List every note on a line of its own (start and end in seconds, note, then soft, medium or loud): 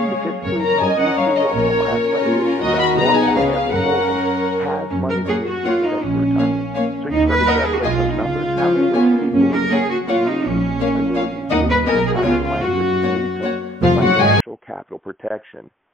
0.00 0.22 C#4 soft
0.00 0.22 G#4 soft
0.00 0.22 C#5 soft
0.00 0.24 F5 soft
0.05 0.24 G#3 soft
0.24 0.43 F#3 soft
0.42 0.75 F#1 medium
0.42 0.74 F#2 medium
0.42 0.78 A#4 soft
0.42 0.61 C#5 soft
0.61 0.99 C#4 soft
0.61 0.98 A#4 soft
0.61 0.80 A#5 medium
0.80 1.12 F#2 soft
0.80 1.18 D#5 medium
0.80 0.99 G#5 medium
0.99 1.36 C#4 soft
0.99 1.35 A#4 soft
0.99 1.17 F#5 soft
1.17 1.48 F#2 soft
1.17 1.54 C#5 soft
1.17 1.25 F5 medium
1.36 1.54 C#4 soft
1.36 1.54 A#4 soft
1.36 1.43 D#5 medium
1.54 1.84 A#1 medium
1.54 1.84 A#2 medium
1.54 1.71 C#4 soft
1.54 1.89 A#4 soft
1.54 1.71 A#4 soft
1.54 2.42 C#5 medium
1.72 2.07 C#4 soft
1.72 2.07 A#4 soft
1.89 2.20 A#2 medium
1.89 2.25 A#4 medium
2.08 2.43 C#4 soft
2.08 2.43 A#4 soft
2.25 2.56 A#2 medium
2.25 2.62 F4 medium
2.44 2.62 C#4 soft
2.44 2.60 A#4 soft
2.61 2.95 D#2 medium
2.61 2.95 D#3 medium
2.61 2.95 F#4 soft
2.61 2.97 F#4 soft
2.61 2.95 A#4 medium
2.61 2.78 D#5 medium
2.80 2.87 B5 medium
2.98 3.32 B1 medium
2.98 3.34 B2 medium
2.98 3.35 D#4 soft
2.98 3.34 G#4 medium
2.98 3.34 B4 soft
2.98 3.16 A#5 medium
3.16 3.25 G#5 medium
3.25 3.35 F#5 medium
3.34 3.70 C#2 medium
3.34 3.73 C#3 medium
3.34 3.72 C#4 soft
3.34 3.73 G#4 medium
3.34 3.73 B4 soft
3.34 3.43 F5 medium
3.54 3.73 F5 medium
3.73 4.10 F#1 soft
3.73 4.71 F#2 soft
3.73 4.70 C#4 soft
3.73 4.69 A#4 soft
3.73 4.72 A#4 soft
3.73 4.50 F#5 medium
4.90 5.21 F#2 medium
4.90 4.98 C#4 medium
5.09 5.17 A#4 medium
5.26 5.36 A#3 soft
5.26 5.35 G#4 medium
5.26 5.34 C#5 soft
5.26 5.37 F#5 soft
5.47 5.65 F#4 medium
5.65 5.73 A#3 soft
5.65 5.84 F4 medium
5.65 5.74 C#5 soft
5.65 5.73 F#5 soft
5.84 6.02 D#4 medium
6.02 6.33 A#1 medium
6.02 6.93 C#4 medium
6.39 6.47 A#3 soft
6.39 6.47 C#5 soft
6.39 6.47 F5 soft
6.75 6.84 A#3 soft
6.75 6.83 C#5 soft
6.75 6.83 F5 soft
7.11 7.41 D#2 medium
7.11 7.28 D#4 medium
7.30 7.47 B4 medium
7.47 7.56 A#3 medium
7.47 7.65 A#4 medium
7.47 7.56 D#5 medium
7.47 7.55 F#5 medium
7.65 7.74 G#4 medium
7.75 7.84 F#4 medium
7.83 8.14 B1 medium
7.83 7.91 G#3 soft
7.83 8.11 F4 medium
7.83 7.92 D#5 soft
7.83 7.91 G#5 medium
8.11 8.20 D#4 medium
8.20 8.52 C#2 medium
8.20 9.15 F4 medium
8.57 8.76 F3 medium
8.57 8.66 C#5 soft
8.57 8.65 G#5 soft
8.77 8.84 C#4 medium
8.95 9.14 B3 medium
8.95 9.03 C#5 soft
8.95 9.03 G#5 soft
9.14 9.34 A#3 soft
9.34 9.66 F#1 medium
9.34 9.51 C#4 medium
9.53 9.72 A#4 medium
9.71 9.79 A#3 soft
9.71 9.90 G#4 medium
9.71 9.80 C#5 soft
9.71 9.79 F#5 soft
9.90 9.97 F#4 medium
10.08 10.16 A#3 soft
10.08 10.26 F4 medium
10.08 10.17 C#5 soft
10.08 10.16 F#5 soft
10.27 10.45 D#4 medium
10.45 10.74 A#1 medium
10.45 11.33 C#4 medium
10.80 10.88 A#3 medium
10.80 10.88 C#5 soft
10.80 10.88 F5 medium
11.15 11.25 A#3 soft
11.15 11.23 C#5 soft
11.15 11.24 F5 medium
11.50 11.81 D#2 medium
11.50 11.60 A#3 soft
11.50 11.58 D#4 medium
11.50 11.58 D#5 medium
11.50 11.59 F#5 medium
11.69 11.76 B4 medium
11.86 12.19 B1 medium
11.86 11.95 B3 medium
11.86 12.06 A#4 medium
11.86 11.94 D#5 soft
11.86 11.95 G#5 medium
12.06 12.10 G#4 medium
12.16 12.25 F#4 medium
12.23 12.57 C#2 medium
12.23 12.33 B3 medium
12.23 12.43 F4 medium
12.23 12.31 C#5 soft
12.23 12.32 G#5 soft
12.44 12.64 F4 medium
12.64 12.97 F#2 medium
12.64 13.44 F#4 medium
13.03 13.12 A#3 soft
13.03 13.11 C#5 soft
13.03 13.12 F#5 soft
13.42 13.50 A#3 soft
13.42 13.52 C#5 soft
13.42 13.52 F#5 soft
13.82 13.90 F1 medium
13.82 13.90 F2 medium
13.82 13.90 F3 medium
13.82 14.01 F4 medium
13.82 13.91 F5 medium
14.01 14.09 F#1 medium
14.01 14.09 F#2 medium
14.01 14.20 F#3 medium
14.01 14.20 F#4 medium
14.01 14.21 F#5 medium
14.19 14.38 G#1 medium
14.19 14.39 G#2 medium
14.19 14.39 G#3 medium
14.19 14.39 G#4 medium
14.19 14.40 G#5 medium